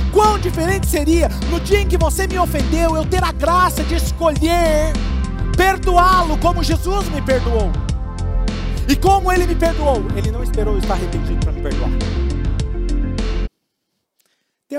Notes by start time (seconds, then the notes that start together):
Already playing: D3 G3 C4 E4 C5
0.10 C2
0.24 C2, snare, closed hi-hat
0.39 G1
0.54 C2, closed hi-hat
0.68 C2, mid tom
0.83 C2, kick, closed hi-hat
0.98 C2
1.13 C2, closed hi-hat
1.27 C2
1.42 C2, snare, closed hi-hat
1.57 C2
1.71 C2, closed hi-hat, mid tom
1.86 C2
2.01 C2, kick, closed hi-hat
2.16 C2
2.30 C2, snare, closed hi-hat
2.45 C2
2.60 C2, snare, closed hi-hat
2.74 G1
2.89 C2, closed hi-hat
3.04 C2, kick, mid tom
3.18 C2, kick, closed hi-hat
3.33 C2
3.48 C2, closed hi-hat
3.63 C2
3.77 C2, snare, closed hi-hat
3.92 C2
4.07 C2, kick, closed hi-hat
4.21 C2
4.36 F1 F3 G4, kick, closed hi-hat
4.51 F1
4.66 F1, snare, closed hi-hat
4.80 F1
4.95 F1, snare, closed hi-hat
5.10 C2
5.24 F1, closed hi-hat
5.39 F1, mid tom
5.54 F1, kick, closed hi-hat
5.68 F1
5.83 F1, closed hi-hat
5.98 F1
6.12 F1, snare, closed hi-hat
6.27 F1
6.42 F1, closed hi-hat, mid tom
6.57 F1
6.71 F1 A4, kick, closed hi-hat
6.86 F1
7.01 F1, snare, closed hi-hat
7.15 F1
7.30 F1, snare, closed hi-hat
7.45 C2
7.60 F1, closed hi-hat
7.74 F1, kick, mid tom
7.89 F1, kick, closed hi-hat
8.04 F1
8.18 F1, closed hi-hat
8.33 F1
8.48 F1, snare, closed hi-hat
8.62 F1
8.77 F1, kick, closed hi-hat
8.92 F1, mid tom
9.06 F1 D3 A3 F4 A4 C5, kick, closed hi-hat
9.21 F1 F4
9.36 F1 D4, snare, closed hi-hat
9.51 F1 C4
9.65 F1 A4, snare, closed hi-hat
9.80 C2 F4
9.95 F1 D4, closed hi-hat
10.10 F1 C4, mid tom
10.24 F1 A4, kick, closed hi-hat
10.39 F1 F4
10.54 F1 D4, closed hi-hat
10.68 F1 C4
10.83 F1 A4, snare, closed hi-hat
10.98 F1 F4
11.12 F1 D4, closed hi-hat, mid tom
11.27 F1 C4
11.42 F1 A4, kick, closed hi-hat
11.57 F1 F4
11.71 F1 D4, snare, closed hi-hat
11.86 F1 C4
12.01 F1 A4, snare, closed hi-hat
12.15 C2 F4
12.30 F1 D4, closed hi-hat
12.45 F1 C4, kick, mid tom
12.60 F1 A4, kick, closed hi-hat
12.74 F1 F4
12.89 F1 D4, closed hi-hat
13.04 F1 C4
13.18 F1 A4, snare, closed hi-hat
13.33 F1 F4